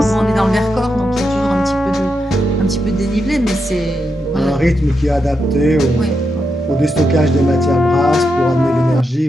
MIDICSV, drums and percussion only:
0, 0, Header, 1, 2, 480
1, 0, Start_track
1, 0, Tempo, 1158301
1, 958, Time_signature, 4, 2, 24, 8
1, 3731, End_track
2, 0, Start_track
2, 0, Title_t, "Drums"
2, 3, Note_on_c, 9, 25, 30
2, 482, Note_off_c, 9, 25, 0
2, 482, Note_on_c, 9, 25, 31
2, 482, Note_on_c, 9, 38, 40
2, 482, Note_on_c, 9, 44, 43
2, 523, Note_off_c, 9, 38, 0
2, 523, Note_off_c, 9, 44, 0
2, 800, Note_on_c, 9, 38, 24
2, 842, Note_off_c, 9, 38, 0
2, 956, Note_off_c, 9, 25, 0
2, 956, Note_on_c, 9, 25, 40
2, 956, Note_on_c, 9, 38, 32
2, 998, Note_off_c, 9, 38, 0
2, 1436, Note_off_c, 9, 25, 0
2, 1436, Note_on_c, 9, 25, 29
2, 1436, Note_on_c, 9, 38, 47
2, 1436, Note_on_c, 9, 44, 58
2, 1478, Note_off_c, 9, 38, 0
2, 1478, Note_off_c, 9, 44, 0
2, 1920, Note_off_c, 9, 25, 0
2, 1920, Note_on_c, 9, 25, 38
2, 2401, Note_off_c, 9, 25, 0
2, 2401, Note_on_c, 9, 25, 31
2, 2401, Note_on_c, 9, 38, 44
2, 2401, Note_on_c, 9, 44, 42
2, 2442, Note_off_c, 9, 38, 0
2, 2442, Note_off_c, 9, 44, 0
2, 2886, Note_off_c, 9, 25, 0
2, 2886, Note_on_c, 9, 25, 35
2, 2886, Note_on_c, 9, 38, 29
2, 2928, Note_off_c, 9, 38, 0
2, 3368, Note_off_c, 9, 25, 0
2, 3368, Note_on_c, 9, 25, 38
2, 3368, Note_on_c, 9, 38, 46
2, 3368, Note_on_c, 9, 44, 61
2, 3409, Note_off_c, 9, 38, 0
2, 3409, Note_off_c, 9, 44, 0
2, 3731, Note_off_c, 9, 25, 0
2, 3731, End_track
0, 0, End_of_file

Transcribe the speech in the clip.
Nous, on est dans le Vercors, donc il y a toujours un petit peu de, un petit peu de dénivelé, mais c'est. Un rythme qui est adapté au, au, déstockage des matières grasses pour amener l'énergie.